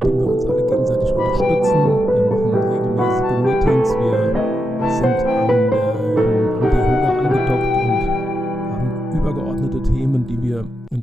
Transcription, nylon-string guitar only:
\new Staff \with { instrumentName = "Nylon-string guitar" } { \time 4/4 \key e \minor \tempo 4 = 132 g'8 a'8 b'8 c''4. b'4 | a'8 b'8 a'8 g'4 fis'4 g'8 | a'8 b'8 c''8 dis''4. c''4 | b'8 c''8 b'8 a'4 g'4 fis'8 |
g'2. r4 | r1 | }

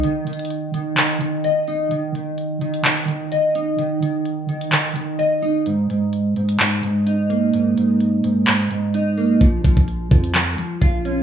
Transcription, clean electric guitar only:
\new Staff \with { instrumentName = "Clean electric guitar" } { \clef bass \time 4/4 \key aes \lydian \tempo 4 = 128 <ees ees' ees''>8 ees4 ees8 ees8 ees8 ees''8 ees'8 | ees8 ees4 ees8 ees8 ees8 ees''8 ees'8 | ees8 ees4 ees8 ees8 ees8 ees''8 ees'8 | aes,8 aes,4 aes,8 aes,8 aes,8 ees'8 bes8 |
aes,8 aes,4 aes,8 aes,8 aes,8 ees'8 bes8 | f8 f4 f8 f8 f8 f'8 des'8 | }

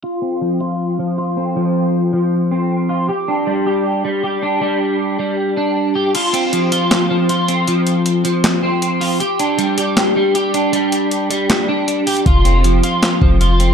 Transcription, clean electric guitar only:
\new Staff \with { instrumentName = "Clean electric guitar" } { \time 4/4 \key g \dorian \tempo 4 = 157 f'8 c'8 f8 f'4 f8 f'8 c'8 | f4. f4 c'4 f'8 | g'8 d'8 g8 g'4 g8 g'8 d'8 | g4. g4 d'4 g'8 |
f'8 c'8 f8 f'4 f8 f'8 c'8 | f4. f4 c'4 f'8 | g'8 d'8 g8 g'4 g8 g'8 d'8 | g4. g4 d'4 g'8 |
f'8 c'8 f8 f'4 f8 f'8 c'8 | }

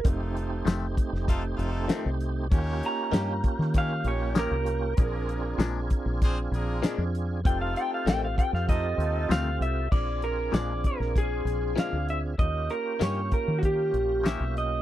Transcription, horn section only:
\new Staff \with { instrumentName = "Horn section" } { \time 4/4 \key f \dorian \tempo 4 = 97 <a ees' f' a'>4 r4 <a ees' f' a'>16 r16 <a ees' f' a'>8. r8. | <des' ees' g' des''>4 r4 <des' ees' g' des''>16 r16 <des' ees' g' des''>8. r8. | <bes d' aes' bes'>4 r4 <c' d' aes' c''>16 r16 <bes d' aes' bes'>8. r8. | <a ees' f' a'>4 r4 <a ees' f' a'>16 r16 <a ees' f' a'>8. r8. |
r1 | r1 | }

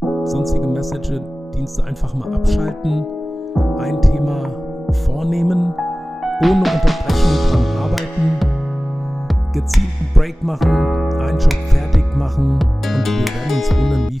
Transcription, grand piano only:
<<
  \new Staff \with { instrumentName = "Grand piano" } { \time 4/4 \key cis \minor \tempo 4 = 68 r1 | r2 r8 gis''8 fis''8 e''8 | r1 | r1 | }
  \new Staff \with { instrumentName = "Grand piano" } { \time 4/4 \key cis \minor <e b cis' gis'>1 | <dis e b cis'>1 | <e b cis' gis'>1 | <e b cis' gis'>1 | }
>>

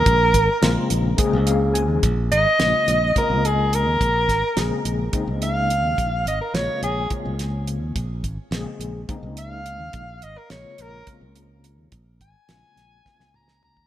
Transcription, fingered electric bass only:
\new Staff \with { instrumentName = "Fingered electric bass" } { \clef bass \time 7/8 \key bes \minor \tempo 4 = 106 bes,,8 aes,,16 r16 bes,,16 r16 bes,,8 r16 des,4 ees,16 | bes,,8 aes,,16 r16 bes,,16 r16 bes,,8 r16 des,4 ees,16 | bes,,8 aes,,16 r16 bes,,16 r16 bes,,8 r16 des,4 ees,16 | bes,,8 aes,,16 r16 bes,,16 r16 bes,,8 r16 des,4 ees,16 |
bes,,8 aes,,16 r16 bes,,16 r16 bes,,8 r16 des,4 ees,16 | bes,,8 aes,,16 r16 bes,,16 r16 bes,,8 r16 des,4 ees,16 | bes,,8 aes,,16 r16 bes,,16 r16 bes,,8 r16 des,4 ees,16 | }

